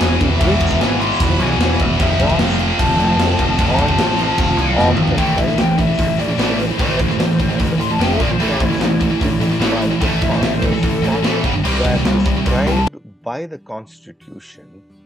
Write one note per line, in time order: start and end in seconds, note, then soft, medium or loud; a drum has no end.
0.00 0.15 E1 loud
0.00 0.38 E2 loud
0.00 0.39 E2 medium
0.00 0.39 B2 loud
0.00 0.40 B2 medium
0.00 0.39 E3 medium
0.00 0.40 E3 loud
0.00 0.18 B3 medium
0.00 0.18 G#5 medium
0.00 snare loud
0.00 crash medium
0.21 0.35 E1 medium
0.21 kick medium
0.21 crash medium
0.39 0.55 E1 loud
0.39 0.99 E2 medium
0.39 0.99 B2 loud
0.39 0.78 G#3 medium
0.39 0.80 E5 loud
0.39 kick loud
0.39 crash medium
0.43 0.99 E3 medium
0.61 0.75 E1 medium
0.61 kick loud
0.61 crash medium
0.71 kick medium
0.80 1.09 G#1 medium
0.80 0.99 B3 medium
0.80 1.01 G#5 loud
0.80 snare loud
0.80 crash medium
1.00 1.99 E2 medium
1.00 1.99 B2 medium
1.00 1.98 E3 medium
1.00 1.19 E4 medium
1.00 1.20 C6 loud
1.00 crash medium
1.20 1.35 E1 medium
1.20 1.39 E4 medium
1.20 1.41 B5 loud
1.20 kick loud
1.20 crash medium
1.39 1.54 B1 medium
1.39 1.77 B3 medium
1.39 1.78 G#5 loud
1.39 crash medium
1.58 1.73 E1 medium
1.58 snare loud
1.58 crash medium
1.79 1.95 E1 loud
1.79 kick medium
1.79 crash medium
2.00 2.14 F1 loud
2.00 2.62 F2 medium
2.00 2.59 C3 medium
2.00 2.59 F3 loud
2.00 2.37 A3 medium
2.00 2.39 E5 medium
2.00 kick loud
2.00 crash medium
2.20 2.34 F1 medium
2.20 kick medium
2.20 crash medium
2.30 kick medium
2.38 2.68 F1 medium
2.38 2.77 A3 medium
2.38 2.76 F5 medium
2.38 snare medium
2.38 crash medium
2.59 3.56 F2 medium
2.59 3.58 C3 medium
2.59 3.58 F3 medium
2.59 crash medium
2.78 2.94 F1 loud
2.78 4.74 C4 medium
2.78 4.74 A5 medium
2.78 kick loud
2.78 crash loud
2.97 3.12 F1 medium
2.97 crash medium
3.16 3.32 F1 loud
3.16 snare loud
3.16 crash medium
3.39 3.53 F1 medium
3.39 kick medium
3.39 crash medium
3.58 3.73 F1 loud
3.58 4.17 F2 medium
3.58 4.18 C3 medium
3.58 4.16 F3 medium
3.58 kick loud
3.58 crash medium
3.79 3.93 F1 loud
3.79 kick medium
3.79 crash medium
3.89 kick medium
3.98 4.28 A1 loud
3.98 snare loud
3.98 crash medium
4.17 5.18 F2 medium
4.17 5.17 C3 medium
4.17 5.17 F3 medium
4.17 crash medium
4.38 4.53 F1 medium
4.38 kick loud
4.38 crash medium
4.57 4.72 C2 medium
4.57 crash medium
4.77 4.92 F1 medium
4.77 snare medium
4.88 high tom medium
4.95 5.11 G#1 medium
4.95 mid tom medium
5.07 floor tom medium
5.18 5.33 A1 medium
5.18 5.37 A2 medium
5.18 5.37 E3 medium
5.18 5.37 A3 medium
5.18 5.37 G5 medium
5.18 kick loud
5.18 open hi-hat medium
5.38 5.53 A1 medium
5.38 5.48 A2 medium
5.38 5.47 E3 medium
5.38 5.58 E5 medium
5.38 kick medium
5.38 open hi-hat medium
5.49 5.57 A2 medium
5.49 5.58 E3 medium
5.49 snare soft
5.58 5.88 A1 medium
5.58 5.76 A2 medium
5.58 5.76 E3 medium
5.58 5.78 G5 medium
5.58 snare loud
5.58 open hi-hat medium
5.78 5.88 A2 medium
5.78 5.88 E3 medium
5.78 6.18 E5 medium
5.78 kick medium
5.78 open hi-hat medium
5.89 5.97 A2 medium
5.89 5.98 E3 medium
5.98 6.14 A1 medium
5.98 6.16 A2 medium
5.98 6.17 E3 medium
5.98 kick medium
5.98 open hi-hat medium
6.17 6.33 A1 medium
6.17 6.27 A2 medium
6.17 6.27 E3 medium
6.17 6.58 D5 medium
6.17 open hi-hat medium
6.29 6.38 A2 medium
6.29 6.38 E3 medium
6.38 6.68 A1 medium
6.38 6.58 A2 medium
6.38 6.58 E3 loud
6.38 6.58 A3 loud
6.38 snare loud
6.38 open hi-hat medium
6.60 6.69 A2 medium
6.60 6.69 E3 medium
6.60 6.79 C5 medium
6.60 open hi-hat medium
6.71 6.79 A2 medium
6.71 6.80 E3 medium
6.79 6.94 A1 medium
6.79 6.98 A2 medium
6.79 6.98 E3 medium
6.79 6.99 A3 loud
6.79 7.59 C5 loud
6.79 kick loud
6.79 open hi-hat medium
6.99 7.14 A1 medium
6.99 7.09 A2 medium
6.99 7.09 E3 medium
6.99 kick medium
6.99 open hi-hat medium
7.10 7.18 A2 medium
7.10 7.18 E3 medium
7.10 snare soft
7.18 7.49 A1 medium
7.18 7.37 A2 medium
7.18 7.37 E3 medium
7.18 snare loud
7.18 open hi-hat medium
7.40 7.48 A2 medium
7.40 7.48 E3 medium
7.40 kick medium
7.40 open hi-hat medium
7.49 7.58 A2 medium
7.49 7.59 E3 medium
7.60 7.75 A1 medium
7.60 7.77 A2 medium
7.60 7.78 E3 medium
7.60 kick medium
7.60 open hi-hat medium
7.79 7.94 A1 medium
7.79 7.89 A2 medium
7.79 7.89 E3 medium
7.79 7.91 C6 medium
7.79 open hi-hat medium
7.90 8.00 A2 medium
7.90 8.00 E3 medium
7.90 8.00 A5 medium
7.99 8.14 F1 medium
7.99 8.19 F2 medium
7.99 8.19 C3 medium
7.99 8.19 F3 medium
7.99 8.13 G5 loud
7.99 snare loud
7.99 open hi-hat medium
8.13 8.21 E5 medium
8.20 8.35 A#1 medium
8.20 8.28 A#2 medium
8.20 8.29 F3 medium
8.20 8.29 A#3 medium
8.20 8.30 D5 medium
8.20 kick medium
8.20 open hi-hat medium
8.30 8.39 A#2 medium
8.30 8.40 F3 medium
8.30 8.42 C5 loud
8.39 8.54 A1 loud
8.39 8.59 A2 medium
8.39 8.58 E3 medium
8.39 8.59 A3 medium
8.39 8.50 A4 medium
8.39 open hi-hat medium
8.52 8.61 G4 medium
8.60 8.75 A1 medium
8.60 8.69 A2 medium
8.60 8.69 E3 medium
8.60 8.80 E4 medium
8.60 kick medium
8.60 open hi-hat medium
8.70 8.80 A2 medium
8.70 8.80 E3 medium
8.70 snare soft
8.79 9.10 A1 loud
8.79 8.99 A2 medium
8.79 8.99 E3 medium
8.79 9.99 E4 loud
8.79 snare loud
8.79 open hi-hat medium
9.01 9.10 A2 medium
9.01 9.10 E3 medium
9.01 kick medium
9.01 open hi-hat medium
9.11 9.20 A2 medium
9.11 9.20 E3 medium
9.21 9.36 A1 medium
9.21 9.39 A2 medium
9.21 9.39 E3 loud
9.21 kick medium
9.21 open hi-hat medium
9.40 9.56 A1 medium
9.40 9.50 A2 medium
9.40 9.50 E3 medium
9.40 open hi-hat medium
9.51 9.59 A2 medium
9.51 9.60 E3 medium
9.60 9.91 A1 loud
9.60 9.80 A2 medium
9.60 9.80 E3 medium
9.60 9.80 A3 loud
9.60 snare loud
9.60 open hi-hat medium
9.82 9.90 A2 medium
9.82 9.90 E3 medium
9.82 open hi-hat medium
9.91 9.99 A2 medium
9.91 10.00 E3 medium
10.00 10.17 A1 medium
10.00 10.20 A2 medium
10.00 10.20 E3 medium
10.00 10.21 A3 medium
10.00 kick loud
10.00 open hi-hat medium
10.21 10.37 A1 medium
10.21 10.31 A2 medium
10.21 10.30 E3 medium
10.21 10.32 E5 loud
10.21 kick medium
10.21 open hi-hat medium
10.31 10.40 A2 medium
10.31 10.40 E3 medium
10.31 10.42 C5 loud
10.31 snare soft
10.41 10.72 A1 medium
10.41 10.60 A2 medium
10.41 10.60 E3 medium
10.41 10.52 E5 loud
10.41 snare loud
10.41 open hi-hat medium
10.53 10.63 C5 medium
10.62 10.71 A2 medium
10.62 10.71 E3 medium
10.62 11.43 A4 medium
10.62 kick medium
10.62 open hi-hat medium
10.72 10.82 A2 medium
10.72 10.82 E3 medium
10.83 10.98 A1 medium
10.83 11.01 A2 medium
10.83 11.01 E3 medium
10.83 kick medium
10.83 open hi-hat medium
11.02 11.18 A1 medium
11.02 11.12 A2 medium
11.02 11.12 E3 medium
11.02 open hi-hat medium
11.13 11.23 A2 medium
11.13 11.23 E3 medium
11.23 11.39 A1 medium
11.23 11.43 A2 medium
11.23 11.43 E3 loud
11.23 11.43 A3 medium
11.23 snare loud
11.23 open hi-hat medium
11.44 11.59 G1 medium
11.44 11.53 G2 medium
11.44 11.53 D3 medium
11.44 11.53 G3 medium
11.44 kick medium
11.44 open hi-hat medium
11.54 11.65 G2 medium
11.54 11.63 D3 medium
11.64 11.80 C2 medium
11.64 11.83 C3 loud
11.64 11.83 G3 medium
11.64 11.84 C4 loud
11.64 crash loud
11.84 12.00 C2 medium
11.84 11.95 C3 medium
11.84 11.94 G3 medium
11.84 kick medium
11.84 open hi-hat medium
11.95 12.04 C3 medium
11.95 12.04 G3 medium
11.95 snare soft
12.04 12.36 C2 loud
12.04 12.23 C3 medium
12.04 12.23 G3 medium
12.04 snare loud
12.04 open hi-hat medium
12.26 12.36 C3 medium
12.26 12.36 G3 medium
12.26 kick medium
12.26 open hi-hat soft
12.37 12.46 C3 medium
12.37 12.46 G3 medium
12.46 12.62 C2 medium
12.46 12.65 C3 medium
12.46 12.65 G3 medium
12.46 kick medium
12.46 open hi-hat medium
12.66 12.81 C2 medium
12.66 12.77 C3 medium
12.66 12.77 G3 medium
12.66 12.88 A5 loud
12.66 open hi-hat medium
12.78 12.86 C3 medium
12.78 12.87 G3 medium